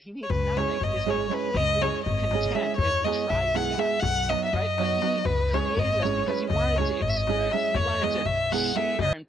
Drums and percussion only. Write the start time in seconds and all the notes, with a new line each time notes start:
0.30 darbuka dum
0.45 darbuka tek
0.57 darbuka tek
0.70 darbuka tek
0.81 darbuka dum
0.95 darbuka tek
1.08 darbuka tek
1.31 darbuka tek
1.43 darbuka tek
1.55 darbuka dum
1.69 darbuka tek
1.81 darbuka tek
1.94 darbuka tek
2.06 darbuka dum
2.19 darbuka tek
2.31 darbuka tek
2.55 darbuka tek
2.67 darbuka tek
2.78 darbuka dum
2.93 darbuka tek
3.06 darbuka tek
3.30 darbuka dum
3.43 darbuka tek
3.55 darbuka tek
3.79 darbuka tek
3.91 darbuka tek
4.03 darbuka dum
4.16 darbuka tek
4.30 darbuka tek
4.53 darbuka dum
4.67 darbuka tek
4.78 darbuka tek
4.90 darbuka tek
5.02 darbuka tek
5.15 darbuka tek
5.25 darbuka dum
5.40 darbuka tek
5.54 darbuka tek
5.66 darbuka tek
5.77 darbuka dum
5.90 darbuka tek
6.03 darbuka tek
6.26 darbuka tek
6.39 darbuka tek
6.50 darbuka dum
6.62 darbuka tek
6.76 darbuka tek
6.90 darbuka tek
7.01 darbuka dum
7.14 darbuka tek
7.27 darbuka tek
7.51 darbuka tek
7.63 darbuka tek
7.74 darbuka dum
7.88 darbuka tek
8.02 darbuka tek
8.14 darbuka tek
8.25 darbuka dum
8.39 darbuka tek
8.52 darbuka tek
8.76 darbuka tek
8.88 darbuka tek
8.99 darbuka dum